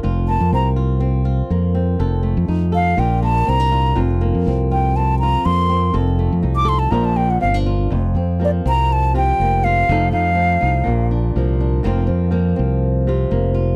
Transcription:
0.03 fingered electric bass F1, nylon-string guitar F2 F4
0.28 nylon-string guitar A#3, flute A5
0.40 fingered electric bass F2
0.52 fingered electric bass C2, nylon-string guitar C4, flute A#5
0.76 nylon-string guitar F4
1.00 nylon-string guitar C4
1.25 nylon-string guitar F4
1.50 fingered electric bass F2, nylon-string guitar A#3
1.75 nylon-string guitar C4
1.99 fingered electric bass F1, nylon-string guitar F2 A4
2.23 nylon-string guitar A3
2.37 fingered electric bass F2
2.48 fingered electric bass F2, nylon-string guitar D#4
2.72 nylon-string guitar A4, flute F5
2.97 fingered electric bass A#1, nylon-string guitar A#2 F4, flute G5
3.23 nylon-string guitar A#3, flute A5
3.47 fingered electric bass C2, nylon-string guitar C4, flute A#5
3.60 nylon-string guitar D4
3.72 nylon-string guitar F4
3.95 fingered electric bass F1, nylon-string guitar F2 F4
4.21 nylon-string guitar A#3
4.34 fingered electric bass F2
4.47 fingered electric bass C2, nylon-string guitar C4
4.71 nylon-string guitar F4, flute G5
4.96 nylon-string guitar C4, flute A5
5.19 nylon-string guitar F4, flute A#5
5.45 fingered electric bass F2, nylon-string guitar A#3, flute C6
5.69 nylon-string guitar C4
5.94 fingered electric bass F1, nylon-string guitar F2 A4
6.19 nylon-string guitar A3
6.32 fingered electric bass F2
6.43 fingered electric bass C2, nylon-string guitar D#4
6.56 flute D6
6.65 nylon-string guitar A4, flute C6
6.79 flute A5
6.91 fingered electric bass A#1, nylon-string guitar A#2 F3 A#3 D4 F4, flute A#5
7.05 flute A5
7.16 nylon-string guitar A#3, flute G5
7.30 flute F#5
7.41 fingered electric bass G1, nylon-string guitar C4, flute F5
7.54 nylon-string guitar D4
7.66 nylon-string guitar F4
7.90 fingered electric bass F1, nylon-string guitar F2
8.15 fingered electric bass F2, nylon-string guitar C4
8.40 nylon-string guitar F3 A#3
8.45 flute D5
8.66 fingered electric bass C2, nylon-string guitar C4, flute A#5
8.93 flute A5
9.14 nylon-string guitar C3 F4, flute G5
9.40 fingered electric bass F1, nylon-string guitar A#3
9.64 nylon-string guitar F4, flute F5
9.89 fingered electric bass F1, nylon-string guitar F2 F3 A3 D#4 A4
10.11 fingered electric bass F2, nylon-string guitar D#4, flute F5
10.34 nylon-string guitar F3 A3
10.61 fingered electric bass C2, nylon-string guitar D#4
10.84 fingered electric bass A#1, nylon-string guitar A#2
11.11 nylon-string guitar D4
11.36 fingered electric bass C2, nylon-string guitar F3 A#3
11.60 nylon-string guitar D4
11.83 fingered electric bass F1, nylon-string guitar F2 F3 A#3 C4 F4
12.07 fingered electric bass F2, nylon-string guitar C4
12.31 nylon-string guitar F3 A#3
12.56 fingered electric bass C2, nylon-string guitar C4
13.07 nylon-string guitar C3 F4
13.31 fingered electric bass F1, nylon-string guitar A#3
13.54 nylon-string guitar F4

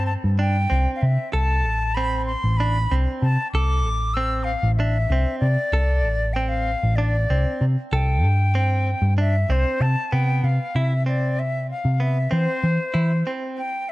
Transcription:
Already playing: picked electric bass G2, clean electric guitar C4
0.06 flute A5
0.24 picked electric bass G2
0.38 clean electric guitar D4, flute G5
0.70 picked electric bass C2, clean electric guitar C4
0.96 flute F5
1.01 picked electric bass C3, flute E5
1.33 picked electric bass C2, clean electric guitar A4, flute A5
1.65 picked electric bass A1
1.95 clean electric guitar C4, flute B5
2.26 flute C6
2.44 picked electric bass A1
2.57 clean electric guitar D4, flute B5
2.91 picked electric bass C2, clean electric guitar C4
3.21 picked electric bass C3, flute A5
3.52 picked electric bass C2, clean electric guitar A4, flute D6
3.85 picked electric bass A1
4.14 clean electric guitar C4, flute E6
4.44 flute F5
4.63 picked electric bass A1
4.76 clean electric guitar D4, flute E5
5.10 picked electric bass C2, clean electric guitar C4
5.39 picked electric bass C3, flute D5
5.73 picked electric bass C2, clean electric guitar A4
6.04 picked electric bass A1
6.33 clean electric guitar C4, flute G5
6.49 flute F5
6.83 picked electric bass A1
6.96 clean electric guitar D4, flute D5
7.30 picked electric bass C2, clean electric guitar C4
7.61 picked electric bass C3
7.91 picked electric bass C2, clean electric guitar A4, flute G5
8.24 picked electric bass G2
8.55 clean electric guitar C4
9.02 picked electric bass G2
9.18 clean electric guitar D4, flute E5
9.49 picked electric bass C2, clean electric guitar C4, flute C5
9.80 picked electric bass C3, flute A5
10.12 picked electric bass C3, clean electric guitar B3, flute G5
10.44 picked electric bass C3, flute F5
10.75 picked electric bass C3, clean electric guitar E4, flute E5
11.06 clean electric guitar C4, flute D5
11.39 flute E5
11.71 flute F5
11.85 picked electric bass C3
11.94 flute F5
12.00 clean electric guitar B3, flute E5
12.31 picked electric bass E3, clean electric guitar C4, flute C5
12.64 picked electric bass E3
12.94 picked electric bass E3, clean electric guitar E4
13.27 clean electric guitar C4
13.58 flute G5

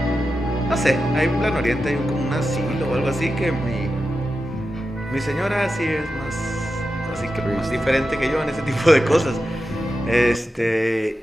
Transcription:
Already playing: felt piano B1 B2 G#3 D4, double bass section B1, cello section B2, harp B2 B3 D4 D5, viola section E3, french horn section G#3 D4, violin section D4 G#4, flute section E5
0.00 harp G#3
0.20 felt piano E4
0.42 viola section E3, felt piano D4, violin section D4 G#4, harp E4, flute section G#5
0.65 felt piano G#3
0.87 felt piano B2, harp D5
1.10 felt piano D4
1.33 felt piano G#3, harp E4
1.56 felt piano E4
1.79 double bass section C2, felt piano C2, harp C3, cello section C3, french horn section E3, viola section E3, violin section D4 G4, flute section C5
2.03 felt piano D4
2.26 felt piano G2, harp C4
2.48 felt piano D4
2.71 felt piano G3, harp G3
2.94 felt piano E4
3.17 felt piano D4, violin section E4, harp E4
3.39 felt piano G3
3.61 felt piano G2, violin section D4, harp D5
3.85 felt piano D4
4.07 felt piano G3, violin section C4, harp E4
4.30 harp A2, felt piano E4
4.38 harp C4
4.43 harp E4
4.47 harp B5
4.52 double bass section A1, felt piano A1, cello section A2
4.96 viola section E3, violin section C4 B4, oboe B4
5.82 double bass section A1, felt piano E2, cello section A2, oboe C5
6.27 viola section E3, violin section C4 B4
7.13 double bass section A1, cello section A2, oboe E5
7.56 viola section E3, violin section C4 B4
8.42 double bass section A1, cello section A2
8.85 viola section E3, violin section C4 B4
9.53 harp C3
9.57 harp C4
9.61 harp E4
9.66 cello section C2, viola section E3, harp D5
9.70 double bass section C2, felt piano C2, violin section D4 C5
10.11 viola section E3, violin section D4 C5, oboe D5

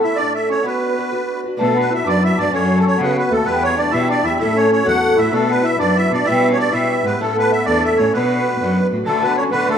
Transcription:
Already playing: harp A5 B5 C#6
0.03 twelve-string acoustic guitar A3 C#4 E4 A4, bass clarinet E4, accordion E5, harp E6
0.16 twelve-string acoustic guitar C#4 E4 A4, bass clarinet D4, accordion D5, harp D6
0.20 twelve-string acoustic guitar A2 A3
0.35 accordion E5, harp E6
0.48 bass clarinet C#4, twelve-string acoustic guitar A4, accordion C#5, harp C#6
0.53 twelve-string acoustic guitar C#4 E4
0.62 bass clarinet B3, twelve-string acoustic guitar B3 D4 F#4, harp B5
0.66 twelve-string acoustic guitar B4, accordion B4
0.96 twelve-string acoustic guitar B3 D4 F#4 B4
1.11 twelve-string acoustic guitar B3 D4 F#4 B4
1.43 twelve-string acoustic guitar D4 F#4 B4
1.57 cello B2, bass clarinet A3, twelve-string acoustic guitar B3 D4 F#4 B4, harp A5
1.62 accordion A4
1.75 bass clarinet B3, harp B5
1.80 accordion B4
1.90 twelve-string acoustic guitar B3 D4 F#4 B4, bass clarinet E4, harp E6
1.95 accordion E5
2.04 cello F#2, twelve-string acoustic guitar B3 D4 F#4 B4, bass clarinet D4, harp D6
2.08 accordion D5
2.22 bass clarinet E4, accordion E5, harp E6
2.37 cello G2, bass clarinet D4, twelve-string acoustic guitar D4 F#4 B4, accordion D5, harp D6
2.52 cello F#2, twelve-string acoustic guitar F#3 A3 C#4 F#4, bass clarinet C#4, accordion C#5, harp C#6
2.76 accordion A4, harp A5
2.83 twelve-string acoustic guitar F#3 A3 C#4, harp C#6
2.87 twelve-string acoustic guitar F#4, accordion C#5
2.97 cello C#3, twelve-string acoustic guitar A3 F#4, bass clarinet B3, harp B5
3.02 twelve-string acoustic guitar F#3 C#4, accordion B4
3.16 bass clarinet B3, accordion B4, harp B5
3.31 cello D#2, bass clarinet A3, twelve-string acoustic guitar A3 C#4 F#4, accordion A4, harp A5
3.44 cello E2, twelve-string acoustic guitar E3 G3 B3 G4, bass clarinet B3, accordion B4, harp B5
3.63 accordion C#5, harp C#6
3.76 twelve-string acoustic guitar E3 G3 B3, bass clarinet D4, accordion D5, harp D6
3.81 twelve-string acoustic guitar G4
3.91 cello B2, twelve-string acoustic guitar E3 G3 B3 G4, bass clarinet E4, accordion E5, harp E6
4.09 bass clarinet D4, accordion D5, harp D6
4.24 cello E2, twelve-string acoustic guitar G3 B3 G4, bass clarinet E4, accordion E5, harp E6
4.39 cello A2, twelve-string acoustic guitar A2 A3 C#4 E4 A4, bass clarinet E4, accordion E5, harp E6
4.55 bass clarinet C#4, accordion C#5, harp C#6
4.69 twelve-string acoustic guitar A3 C#4 E4, bass clarinet C#4, accordion C#5, harp C#6
4.73 twelve-string acoustic guitar A4
4.84 cello E2, twelve-string acoustic guitar A2 A3 C#4 E4 A4, bass clarinet F#4, accordion F#5, harp F#6
5.03 harp F#6
5.16 cello A2, twelve-string acoustic guitar C#4 E4 A4, bass clarinet E4, accordion E5, harp E6
5.31 cello B2, bass clarinet A3, twelve-string acoustic guitar B3 D4 F#4 B4, accordion A4, harp A5
5.49 bass clarinet B3, accordion B4, harp B5
5.62 twelve-string acoustic guitar B3 D4 F#4 B4, bass clarinet E4, accordion E5, harp E6
5.77 cello F#2, twelve-string acoustic guitar B3 D4 F#4 B4, bass clarinet D4, accordion D5, harp D6
5.97 bass clarinet E4, accordion E5, harp E6
6.10 cello B2, twelve-string acoustic guitar D4 F#4 B4, accordion D5, harp D6
6.14 bass clarinet D4
6.24 twelve-string acoustic guitar B2 G3 B3 E4 G4 B4, cello B2, bass clarinet E4, accordion E5, harp E6
6.50 bass clarinet C#4, accordion C#5, harp C#6
6.57 twelve-string acoustic guitar B3 E4 G4 B4, bass clarinet D4, accordion D5, harp D6
6.71 cello B2, twelve-string acoustic guitar B2 G3 B3 E4 G4 B4, bass clarinet E4, accordion E5, harp E6
7.04 cello G#2, bass clarinet B3, twelve-string acoustic guitar B3 E4 G4 B4, accordion B4
7.19 cello A2, twelve-string acoustic guitar A2 A3 C#4 E4 A4, bass clarinet A3, accordion A4, harp A5
7.37 bass clarinet B3, accordion B4, harp B5
7.52 twelve-string acoustic guitar A3 C#4 E4 A4, accordion E5, harp E6
7.66 cello E2, twelve-string acoustic guitar A2 A3 C#4 E4 A4, bass clarinet D4, accordion D5, harp D6
7.83 accordion E5, harp E6
7.97 cello A2, bass clarinet C#4, twelve-string acoustic guitar E4 A4, accordion C#5, harp C#6
8.13 cello B2, bass clarinet B3, twelve-string acoustic guitar B3 D4 F#4 B4, accordion B4, harp B5
8.47 twelve-string acoustic guitar B3 D4 F#4 B4
8.60 cello F#2, twelve-string acoustic guitar B3 D4 F#4 B4
8.91 cello A2, twelve-string acoustic guitar F#4 B4
8.96 twelve-string acoustic guitar D4
9.06 twelve-string acoustic guitar D2 A2 D3 A3 D4 F#4, cello D3, bass clarinet A3, accordion A4, harp A5
9.22 twelve-string acoustic guitar D3 A3 D4 F#4, bass clarinet B3, accordion B4, harp B5
9.37 twelve-string acoustic guitar D3 A3 D4 F#4, bass clarinet C#4, accordion C#5, harp C#6
9.51 twelve-string acoustic guitar D2 A2 D3 A3 D4 F#4, cello D3, bass clarinet B3, accordion B4, harp B5
9.68 twelve-string acoustic guitar D3 A3 D4 F#4, bass clarinet A3, accordion A4, harp A5

